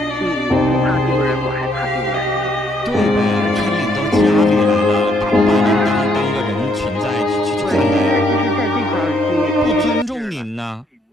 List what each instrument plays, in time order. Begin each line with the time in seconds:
Already playing: grand piano B1 G3 F4 G4, cello D4, violin D#5
0.10 violin D5
0.50 grand piano C2 C4 D#4 G4, cello D#4, violin C5
0.94 cello G#4
1.34 cello G4
1.74 violin F5
2.14 violin D#5
2.94 grand piano G#2 C4 D#4 G#4, cello F4, violin D5
4.13 grand piano G#2 C4 D#4 G#4, cello D#4, violin C5
4.56 cello G#4
4.94 cello F4
5.32 grand piano G#2 C4 D#4 G#4, violin G#4
6.14 violin A#4
6.54 cello D#4, violin C5
6.95 violin G#4
7.71 grand piano G2 C#4 D#4 A#4, cello G4, violin A#4
8.91 cello D#4, violin C5
9.70 violin A#4